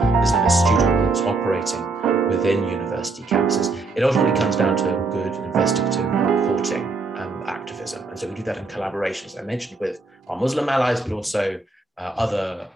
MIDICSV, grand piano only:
0, 0, Header, 1, 2, 480
1, 0, Start_track
1, 0, Key_signature, -2, "minor"
1, 0, Tempo, 638298
1, 817, Time_signature, 4, 2, 24, 8
1, 9401, End_track
2, 0, Start_track
2, 0, Title_t, "Grand piano"
2, 0, Program_c, 0, 0
2, 0, Control_c, 0, 64, 127
2, 0, Note_on_c, 0, 55, 65
2, 0, Note_on_c, 0, 58, 55
2, 0, Note_on_c, 0, 62, 58
2, 0, Note_on_c, 0, 65, 59
2, 0, Note_on_c, 0, 69, 82
2, 0, Note_on_c, 0, 72, 70
2, 0, Note_on_c, 0, 77, 66
2, 0, Note_on_c, 0, 79, 59
2, 12, Note_off_c, 0, 79, 0
2, 12, Note_on_c, 0, 79, 61
2, 94, Note_off_c, 0, 79, 0
2, 104, Note_on_c, 0, 82, 61
2, 107, Note_off_c, 0, 72, 0
2, 109, Note_off_c, 0, 77, 0
2, 109, Note_on_c, 0, 77, 52
2, 242, Note_off_c, 0, 82, 0
2, 244, Note_off_c, 0, 77, 0
2, 252, Note_on_c, 0, 79, 60
2, 252, Note_on_c, 0, 81, 65
2, 256, Note_on_c, 0, 74, 54
2, 334, Note_off_c, 0, 81, 0
2, 336, Note_off_c, 0, 79, 0
2, 338, Note_off_c, 0, 74, 0
2, 343, Note_on_c, 0, 77, 59
2, 343, Note_on_c, 0, 82, 61
2, 347, Note_on_c, 0, 72, 51
2, 474, Note_off_c, 0, 55, 0
2, 477, Note_off_c, 0, 58, 0
2, 478, Note_off_c, 0, 82, 0
2, 481, Note_off_c, 0, 62, 0
2, 481, Note_off_c, 0, 77, 0
2, 483, Note_off_c, 0, 72, 0
2, 485, Note_off_c, 0, 65, 0
2, 492, Note_on_c, 0, 74, 57
2, 492, Note_on_c, 0, 84, 73
2, 498, Note_off_c, 0, 69, 0
2, 498, Note_on_c, 0, 69, 50
2, 570, Note_on_c, 0, 58, 78
2, 578, Note_on_c, 0, 60, 71
2, 585, Note_on_c, 0, 62, 68
2, 588, Control_c, 0, 64, 0
2, 592, Note_on_c, 0, 65, 69
2, 601, Note_on_c, 0, 67, 70
2, 638, Note_off_c, 0, 69, 0
2, 649, Note_off_c, 0, 67, 0
2, 650, Note_on_c, 0, 69, 85
2, 709, Control_c, 0, 64, 127
2, 717, Note_off_c, 0, 74, 0
2, 797, Note_off_c, 0, 84, 0
2, 1435, Note_off_c, 0, 58, 0
2, 1439, Note_off_c, 0, 60, 0
2, 1442, Note_off_c, 0, 62, 0
2, 1446, Note_off_c, 0, 65, 0
2, 1475, Note_off_c, 0, 69, 0
2, 1530, Note_on_c, 0, 58, 66
2, 1537, Note_on_c, 0, 60, 60
2, 1543, Note_on_c, 0, 62, 64
2, 1551, Note_on_c, 0, 65, 64
2, 1560, Note_on_c, 0, 69, 75
2, 2253, Note_off_c, 0, 58, 0
2, 2257, Note_off_c, 0, 60, 0
2, 2260, Note_off_c, 0, 62, 0
2, 2264, Note_off_c, 0, 65, 0
2, 2267, Control_c, 0, 64, 0
2, 2268, Note_off_c, 0, 69, 0
2, 2403, Control_c, 0, 64, 127
2, 2490, Note_on_c, 0, 55, 69
2, 2498, Note_on_c, 0, 59, 60
2, 2506, Note_on_c, 0, 62, 64
2, 2513, Note_on_c, 0, 65, 65
2, 2520, Note_on_c, 0, 68, 72
2, 2734, Note_off_c, 0, 55, 0
2, 2738, Note_off_c, 0, 59, 0
2, 2742, Note_off_c, 0, 62, 0
2, 2745, Note_off_c, 0, 65, 0
2, 2747, Control_c, 0, 64, 0
2, 2749, Note_off_c, 0, 68, 0
2, 2881, Control_c, 0, 64, 127
2, 3119, Note_on_c, 0, 55, 73
2, 3125, Note_on_c, 0, 60, 68
2, 3134, Note_on_c, 0, 62, 66
2, 3141, Note_on_c, 0, 63, 67
2, 3148, Note_on_c, 0, 70, 73
2, 3418, Note_off_c, 0, 55, 0
2, 3421, Note_off_c, 0, 60, 0
2, 3425, Note_off_c, 0, 62, 0
2, 3429, Note_off_c, 0, 63, 0
2, 3433, Note_off_c, 0, 70, 0
2, 3452, Note_on_c, 0, 55, 61
2, 3460, Note_on_c, 0, 60, 53
2, 3465, Note_on_c, 0, 62, 53
2, 3473, Note_on_c, 0, 63, 56
2, 3480, Note_on_c, 0, 70, 62
2, 4165, Note_off_c, 0, 55, 0
2, 4170, Note_on_c, 0, 48, 70
2, 4175, Note_off_c, 0, 62, 0
2, 4177, Note_on_c, 0, 55, 63
2, 4179, Note_off_c, 0, 60, 0
2, 4182, Note_on_c, 0, 58, 67
2, 4185, Note_off_c, 0, 63, 0
2, 4186, Control_c, 0, 64, 0
2, 4186, Note_on_c, 0, 62, 64
2, 4189, Note_off_c, 0, 70, 0
2, 4194, Note_on_c, 0, 64, 68
2, 4200, Note_on_c, 0, 69, 79
2, 4316, Control_c, 0, 64, 127
2, 4596, Note_off_c, 0, 55, 0
2, 4606, Note_off_c, 0, 48, 0
2, 4607, Note_on_c, 0, 55, 73
2, 4612, Note_off_c, 0, 58, 0
2, 4614, Note_off_c, 0, 62, 0
2, 4617, Note_off_c, 0, 64, 0
2, 4621, Note_off_c, 0, 69, 0
2, 4635, Note_on_c, 0, 59, 62
2, 4664, Note_on_c, 0, 62, 61
2, 4667, Control_c, 0, 64, 0
2, 4693, Note_on_c, 0, 65, 62
2, 4723, Note_on_c, 0, 68, 78
2, 4809, Control_c, 0, 64, 127
2, 7650, Note_off_c, 0, 55, 0
2, 7664, Note_off_c, 0, 59, 0
2, 7679, Note_off_c, 0, 62, 0
2, 7693, Note_off_c, 0, 65, 0
2, 7708, Note_off_c, 0, 68, 0
2, 8467, Control_c, 0, 64, 0
2, 9401, End_track
0, 0, End_of_file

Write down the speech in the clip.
Islamist student groups operating within university campuses. It ultimately comes down to good investigative reporting and activism. And so we do that in collaboration, as I mentioned, with our Muslim allies, but also uh, other